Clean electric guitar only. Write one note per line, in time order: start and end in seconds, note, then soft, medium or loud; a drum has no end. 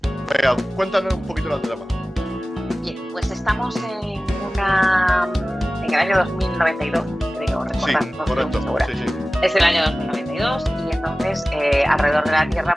0.03 0.28 F#4 medium
0.03 0.29 A#4 medium
0.03 0.29 C#5 medium
0.30 muted clean electric guitar stroke soft
0.43 0.56 F#4 medium
0.43 0.56 A#4 medium
0.43 0.55 C#5 medium
0.70 muted clean electric guitar stroke soft
0.83 0.98 F#4 medium
0.83 0.97 A#4 medium
0.83 0.95 C#5 medium
0.96 muted clean electric guitar stroke soft
1.10 muted clean electric guitar stroke soft
1.23 muted clean electric guitar stroke soft
1.36 1.50 F#4 medium
1.36 1.49 A#4 medium
1.36 1.48 C#5 medium
1.49 1.62 F#4 soft
1.49 1.62 A#4 medium
1.49 1.61 C#5 medium
1.63 muted clean electric guitar stroke soft
1.76 muted clean electric guitar stroke soft
1.89 2.05 F#4 medium
1.89 2.03 A#4 medium
1.89 2.01 C#5 medium
2.03 muted clean electric guitar stroke soft
2.16 2.40 E4 medium
2.16 2.41 A4 medium
2.16 2.41 C#5 medium
2.42 muted clean electric guitar stroke soft
2.56 2.69 E4 medium
2.56 2.68 A4 medium
2.56 2.68 D#5 medium
2.83 muted clean electric guitar stroke medium
2.95 3.11 E4 medium
2.95 3.09 A4 medium
2.95 3.07 C#5 medium
3.09 muted clean electric guitar stroke medium
3.22 muted clean electric guitar stroke soft
3.35 muted clean electric guitar stroke soft
3.48 3.62 E4 medium
3.48 3.61 A4 medium
3.48 3.61 D#5 medium
3.61 3.73 E4 soft
3.61 3.74 A4 soft
3.61 3.74 C#5 medium
3.75 3.90 E4 medium
3.75 3.88 A4 medium
3.75 3.87 C#5 loud
3.88 muted clean electric guitar stroke soft
4.01 muted clean electric guitar stroke soft
4.15 4.27 F#4 medium
4.15 4.28 A#4 medium
4.15 4.27 C#5 medium
4.28 4.53 F#4 medium
4.28 4.53 A#4 medium
4.28 4.54 C#5 loud
4.55 muted clean electric guitar stroke soft
4.68 4.81 F#4 medium
4.68 4.81 A#4 medium
4.68 4.80 C#5 medium
4.95 muted clean electric guitar stroke soft
5.08 5.23 F#4 medium
5.08 5.22 A#4 medium
5.08 5.20 C#5 medium
5.21 muted clean electric guitar stroke soft
5.35 muted clean electric guitar stroke soft
5.48 muted clean electric guitar stroke soft
5.61 5.75 F#4 medium
5.61 5.74 A#4 medium
5.61 5.73 C#5 loud
5.74 5.86 F#4 medium
5.74 5.87 A#4 medium
5.74 5.86 C#5 medium
5.88 muted clean electric guitar stroke soft
6.01 muted clean electric guitar stroke soft
6.14 6.29 F#4 medium
6.14 6.27 A#4 medium
6.14 6.26 C#5 medium
6.27 muted clean electric guitar stroke soft
6.40 6.65 E4 medium
6.40 6.66 A4 medium
6.40 6.66 C#5 loud
6.67 muted clean electric guitar stroke soft
6.80 6.94 E4 medium
6.80 6.93 A4 medium
6.80 6.93 D#5 medium
7.07 muted clean electric guitar stroke medium
7.20 7.36 E4 medium
7.20 7.34 A4 medium
7.20 7.33 C#5 medium
7.34 muted clean electric guitar stroke soft
7.47 muted clean electric guitar stroke soft
7.60 muted clean electric guitar stroke soft
7.73 7.87 E4 medium
7.73 7.86 A4 medium
7.73 7.86 D#5 medium
7.86 7.98 E4 medium
7.86 7.99 A4 soft
7.86 7.99 C#5 medium
8.00 muted clean electric guitar stroke soft
8.13 8.25 E4 medium
8.13 8.27 A4 medium
8.13 8.27 C#5 medium
8.26 8.38 D#4 medium
8.26 8.39 F#4 medium
8.26 8.38 B4 medium
8.39 muted clean electric guitar stroke soft
8.53 8.78 D#4 medium
8.53 8.78 F#4 medium
8.53 8.78 B4 loud
8.79 muted clean electric guitar stroke soft
8.92 9.06 D#4 medium
8.92 9.05 F#4 medium
8.92 9.05 B4 medium
9.20 muted clean electric guitar stroke soft
9.32 9.48 D#4 medium
9.32 9.46 F#4 loud
9.32 9.45 B4 medium
9.46 muted clean electric guitar stroke soft
9.60 muted clean electric guitar stroke soft
9.73 muted clean electric guitar stroke medium
9.86 10.00 D#4 medium
9.86 9.99 F#4 medium
9.86 9.98 B4 medium
9.99 10.11 D#4 soft
9.99 10.12 F#4 medium
9.99 10.11 B4 medium
10.13 muted clean electric guitar stroke soft
10.26 muted clean electric guitar stroke soft
10.39 10.54 D#4 medium
10.39 10.52 F#4 medium
10.39 10.51 B4 medium
10.52 muted clean electric guitar stroke soft
10.65 10.90 E4 medium
10.65 10.91 G#4 medium
10.65 10.91 B4 medium
10.92 muted clean electric guitar stroke soft
11.05 11.18 E4 soft
11.05 11.18 G#4 medium
11.05 11.17 C#5 medium
11.32 muted clean electric guitar stroke soft
11.45 11.60 E4 medium
11.45 11.58 G#4 medium
11.45 11.57 B4 loud
11.58 muted clean electric guitar stroke soft
11.72 muted clean electric guitar stroke soft
11.85 muted clean electric guitar stroke soft
11.98 12.12 E4 medium
11.98 12.11 G#4 medium
11.98 12.11 C#5 medium
12.12 12.24 E4 soft
12.12 12.24 G#4 soft
12.12 12.24 B4 medium
12.25 12.40 E4 medium
12.25 12.39 G#4 medium
12.25 12.37 B4 medium
12.38 muted clean electric guitar stroke soft
12.52 muted clean electric guitar stroke soft
12.65 12.72 E4 soft
12.65 12.72 G#4 medium
12.65 12.72 B4 medium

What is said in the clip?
Venga, cuéntanos un poquito la trama. Bien, pues estamos en una. mm, en el año 2092, creo Sí, recordar. muy correcto. segura. Sí, sí. Es el año 2092 y entonces eh, alrededor de la Tierra